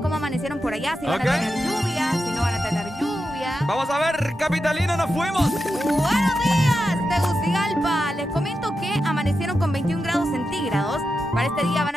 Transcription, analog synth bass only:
\new Staff \with { instrumentName = "Analog synth bass" } { \clef bass \time 4/4 \key g \minor \tempo 4 = 101 g,8 f16 r16 d'8 r8 d8 r8 bes,16 r16 f8 | g,8 f16 r16 d'8 r8 d8 r8 bes,16 r16 f8 | g,8 f16 r16 d'8 r8 d8 r8 bes,16 r16 f8 | g,8 f16 r16 d'8 r8 d8 r8 d8 g,16 r16 |
g,8 f16 r16 d'8 r8 d8 r8 bes,16 r16 f8 | }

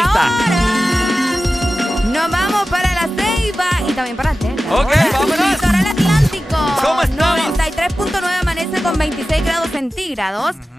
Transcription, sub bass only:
\new Staff \with { instrumentName = "Sub bass" } { \clef bass \time 4/4 \key a \mixolydian \tempo 4 = 172 g,,8 r4 g,,8 r2 | e,,8 r4 e,,8 r2 | a,,8 r4 a,,8 r2 | d,,8 r4 d,,8 r2 |
g,,8 r4 g,,8 r2 | e,,8 r4 e,,8 r2 | a,,8 r4 a,,8 r8 g,,8 r4 | }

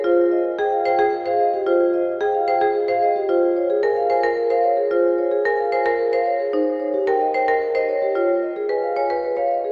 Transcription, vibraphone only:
\new Staff \with { instrumentName = "Vibraphone" } { \time 3/4 \key bes \dorian \tempo 4 = 111 c''16 r16 ees''16 r16 g''16 f''16 g''16 r16 aes'16 f''16 ees''16 g'16 | c''16 r16 ees''16 r16 g''16 f''16 g''16 r16 aes'16 f''16 ees''16 g'16 | c''16 r16 des''16 aes'16 aes''16 f''16 aes''16 r16 bes'16 f''16 des''16 aes'16 | c''16 r16 des''16 aes'16 aes''16 f''16 aes''16 r16 bes'16 f''16 des''16 aes'16 |
c''16 r16 des''16 g'16 g''16 ees''16 g''16 r16 bes'16 ees''16 des''16 g'16 | des''16 r16 ees''16 aes'16 aes''16 f''16 aes''16 r16 ces''16 f''16 ees''16 aes'16 | }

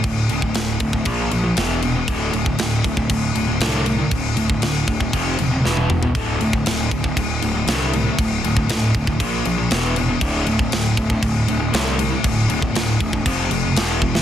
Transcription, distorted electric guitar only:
\new Staff \with { instrumentName = "Distorted electric guitar" } { \clef bass \time 4/4 \key d \minor \tempo 4 = 118 <d, a,>8 <d, a,>16 <d, a,>16 <d, a,>8 <d, a,>16 <d, a,>16 <bes, f bes>8 <bes, f>16 <bes, f>16 <e, b, e>8 <e, b,>16 <e, b,>16 | <d, a, d>8 <d, a,>16 <d, a,>16 <d, a,>8 <d, a,>16 <d, a,>16 <d, a,>8 <d, a,>16 <d, a,>16 <d, a, d>8 <d, a,>16 <d, a,>16 | <d, a,>8 <d, a,>16 <d, a,>16 <d, a,>8 <d, a,>16 <d, a,>16 <f, c f>8 <f, c>16 <f, c>16 <e, b, e>8 <e, b,>16 <e, b,>16 | <d, a, d>8 <d, a,>16 <d, a,>16 <d, a,>8 <d, a,>16 <d, a,>16 <d, a,>8 <d, a,>16 <d, a,>16 <d, a, d>8 <d, a,>16 <d, a,>16 |
<d, a,>8 <d, a,>16 <d, a,>16 <d, a,>8 <d, a,>16 <d, a,>16 <bes, f bes>8 <bes, f>16 <bes, f>16 <e, b, e>8 <e, b,>16 <e, b,>16 | <d, a, d>8 <d, a,>16 <d, a,>16 <d, a,>8 <d, a,>16 <d, a,>16 <d, a,>8 <d, a,>16 <d, a,>16 <d, a, d>8 <d, a,>16 <d, a,>16 | <d, a,>8 <d, a,>16 <d, a,>16 <d, a,>8 <d, a,>16 <d, a,>16 <f, c f>8 <f, c>16 <f, c>16 <e, b, e>8 <e, b,>16 <e, b,>16 | }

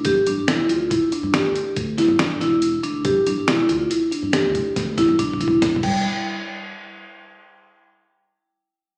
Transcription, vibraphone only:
\new Staff \with { instrumentName = "Vibraphone" } { \time 7/4 \key c \mixolydian \tempo 4 = 140 g'8 d'8 e'8 f'8 e'8 d'8 g'4 r8 e'8 d'8 e'4 d'8 | g'8 d'8 e'8 f'8 e'8 d'8 g'4 r8 e'8 d'8 e'4 g8 | r1. r4 | }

